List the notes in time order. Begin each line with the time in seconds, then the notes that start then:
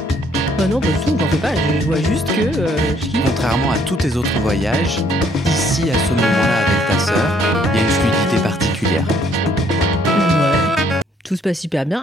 Already playing: G#3 A#3 E4
0.09 E1 C#3, kick, closed hi-hat, claves, shekere
0.23 muted clean electric guitar stroke, shekere
0.34 C#3 G#3 C#4 E4 A#4, snare, closed hi-hat, shekere
0.46 C#2 G#3 A#3 E4, muted clean electric guitar stroke, high conga, claves, shekere
0.58 F#3, snare, closed hi-hat, shekere
0.71 muted clean electric guitar stroke, closed hi-hat, shekere
0.82 F#2 D#3 G#3 C#4 E4 A#4, kick, open hi-hat, high conga, claves, shekere
0.94 G#3 A#3 E4, muted clean electric guitar stroke, kick, shekere
1.07 F#2 E3, muted clean electric guitar stroke, closed hi-hat, shekere
1.19 C#3 G#3 C#4 E4 A#4, closed hi-hat, shekere
1.31 D#3, muted clean electric guitar stroke, kick, snare, closed hi-hat, high conga, claves, shekere
1.43 F#1, snare, closed hi-hat, shekere
1.55 G#3 A#3 C#4 E4 A#4, kick, closed hi-hat, shekere
1.68 D#3 C#4 E4, closed hi-hat, high conga, shekere
1.80 C#2, muted clean electric guitar stroke, closed hi-hat, high conga, claves, shekere
1.92 E3, muted clean electric guitar stroke, snare, shekere
2.03 F#1 E3 G#3 A#3 E4, kick, closed hi-hat, claves, shekere
2.16 muted clean electric guitar stroke, closed hi-hat, shekere
2.28 F#3 G#3 C#4 E4 A#4, closed hi-hat, shekere
2.40 F#1, muted clean electric guitar stroke, closed hi-hat, high conga, claves, shekere
2.52 C#3, closed hi-hat, shekere
2.65 G#3 A#3 E4, muted clean electric guitar stroke, snare, shekere
2.77 C#2 D#3 G#3 C#4 E4 A#4, kick, open hi-hat, high conga, claves, shekere
2.89 muted clean electric guitar stroke, kick, closed hi-hat, shekere
3.01 F#1 C#3, muted clean electric guitar stroke, closed hi-hat, high conga, shekere
3.13 G#3 C#4 E4 A#4, closed hi-hat, shekere
3.26 G#3 A#3 E4, muted clean electric guitar stroke, kick, snare, closed hi-hat, high conga, claves, shekere
3.38 C#2, snare, closed hi-hat, shekere
3.49 C#4 E4 A#4, muted clean electric guitar stroke, kick, closed hi-hat, shekere
3.62 E3 C#4 E4 A#4, high conga, shekere
3.75 F#1 D#3 G#3 A#3 E4, muted clean electric guitar stroke, snare, closed hi-hat, claves, shekere
3.88 muted clean electric guitar stroke, shekere
4.00 E1, muted clean electric guitar stroke, kick, closed hi-hat, claves, shekere
4.11 muted clean electric guitar stroke, shekere
4.23 C#3 G#3 C#4 E4, closed hi-hat, shekere
4.35 C#2 G#3 A#3 E4, muted clean electric guitar stroke, high conga, claves, shekere
4.48 F#3, closed hi-hat, shekere
4.61 muted clean electric guitar stroke, closed hi-hat, shekere
4.71 F#2 D#3 G#3 C#4 E4 A#4, closed hi-hat, high conga, claves, shekere
4.85 G#3 A#3 C#4, muted clean electric guitar stroke, kick, snare, shekere
4.97 F#2 E3, muted clean electric guitar stroke, closed hi-hat, shekere
5.09 C#3 G#3 C#4 E4 A#4, closed hi-hat, shekere
5.21 D#3, muted clean electric guitar stroke, kick, snare, closed hi-hat, high conga, claves, shekere
5.33 F#1 C#3, snare, closed hi-hat, shekere
5.45 G#3 A#3 C#4 E4 A#4 F#5, kick, closed hi-hat, high conga, shekere
5.57 D#3 C#4 E4 A#4, snare, closed hi-hat, shekere
5.69 C#2 E5, muted clean electric guitar stroke, snare, open hi-hat, low conga, claves, shekere
5.82 E3, muted clean electric guitar stroke, low conga, shekere
5.93 F#2 E3 G#3 A#3 C#4 E4 A#4, kick, crash, claves, shekere
6.06 muted clean electric guitar stroke, kick, closed hi-hat
6.17 C#3 F#3 G#3 C#4 E4 A#4, closed hi-hat, high conga, low conga, shekere
6.22 C#4
6.30 F#3, muted clean electric guitar stroke, snare, claves
6.42 C#3, muted clean electric guitar stroke, closed hi-hat, high conga, shekere
6.55 closed hi-hat
6.66 F#2 D#3 G#3 C#4 E4 A#4, kick, open hi-hat, low conga, claves, shekere
6.79 muted clean electric guitar stroke, closed hi-hat
6.90 F#2 A#2 C#3 G#3 A#3 C#4 E4 A#4, closed hi-hat, shekere
7.03 G#2, muted clean electric guitar stroke
7.07 G#3
7.14 F#3 G#3 A#3 E4, muted clean electric guitar stroke, snare, closed hi-hat, high conga, claves, shekere
7.27 F#2, muted clean electric guitar stroke, closed hi-hat
7.38 G#3 A#3 C#4 E4 A#4, closed hi-hat, shekere
7.43 G#2 G#3
7.52 A#2 E3 A#3, muted clean electric guitar stroke, high conga
7.62 F#2 C#3 D#3 G#3 A#3 C#4 E4, muted clean electric guitar stroke, kick, closed hi-hat, low conga, claves, shekere
7.67 C#4
7.77 C#4 E4 A#4, snare, closed hi-hat
7.87 F#2 C#3 G#3 C#4 E4 A#4, kick, closed hi-hat, claves, shekere
7.97 G#3 A#3 F#4, muted clean electric guitar stroke, kick
8.02 snare
8.12 C#3 G#3 C#4 E4 A#4, snare, closed hi-hat, high conga, shekere
8.24 F#3, muted clean electric guitar stroke, snare, closed hi-hat, claves
8.36 F#3, muted clean electric guitar stroke, closed hi-hat, high conga, shekere
8.49 closed hi-hat
8.60 F#2 D#3 G#3 C#4 E4 A#4, kick, open hi-hat, low conga, claves, shekere
8.73 muted clean electric guitar stroke
8.85 F#2 E3 G#3 C#4 E4 A#4, closed hi-hat, high conga, shekere
8.97 C#3, muted clean electric guitar stroke, closed hi-hat
9.07 D#3 G#3 A#3 E4, muted clean electric guitar stroke, snare, closed hi-hat, high conga, low conga, claves, shekere
9.22 F#2 C#3, snare, closed hi-hat
9.32 G#3 C#4 E4 A#4, closed hi-hat, shekere
9.44 D#3 G#3 A#3 E4, muted clean electric guitar stroke, closed hi-hat, high conga
9.57 F#2, muted clean electric guitar stroke, kick, snare, closed hi-hat, high conga, low conga, claves, shekere
9.69 E3 C#4 E4 A#4, snare
9.78 F#2 G#3 A#3 C#4 E4 A#4, kick, closed hi-hat, claves, shekere
9.82 E3
9.93 muted clean electric guitar stroke, kick, closed hi-hat
10.04 E3 F#3 G#3 C#4 E4 A#4, snare, closed hi-hat, high conga, low conga, shekere
10.17 F#3, muted clean electric guitar stroke, snare, claves
10.29 C#3, muted clean electric guitar stroke, closed hi-hat, high conga, shekere
10.41 closed hi-hat
10.53 F#2 D#3 G#3 C#4 E4 A#4, kick, open hi-hat, low conga, claves, shekere
10.65 muted clean electric guitar stroke, closed hi-hat
10.77 F#2 C#3 D#3 G#3 D#4 E4 A#4, muted clean electric guitar stroke, closed hi-hat, shekere
10.90 C#3 C#4, muted clean electric guitar stroke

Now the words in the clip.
Bah non, pas du tout, j'en fais pas. Je, je vois juste que euh, je kiffe. Contrairement à tous tes autres voyages, ici, à ce moment-là, avec ta sœur, il y a une fluidité particulière. Ouais, tout se passe hyper bien.